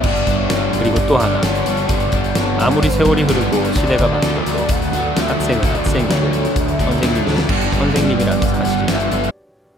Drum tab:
CC |x---------------|----------------|----------------|----------------|
HH |-xx-x-xxxxx-xxxx|xxxxx-xxxxxxxxxx|xxx-x-xxxxx-xxxx|xxxxx-xxxxxxxx--|
SD |----o-------o---|----o-o-----o---|----o-o-----o---|----o-------o-oo|
BD |o-o-----o-------|o-o-----o-o-----|o-o-----o-------|o-o-----o-o-----|

CC |x---------------|
HH |-xx-x-xxxxx-xxxx|
SD |----o-o-----o---|
BD |o-o-----o-------|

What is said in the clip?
그리고 또 하나, 아무리 세월이 흐르고 시대가 바뀌어도 학생은 학생이고 선생님은 선생님이라는 사실이다.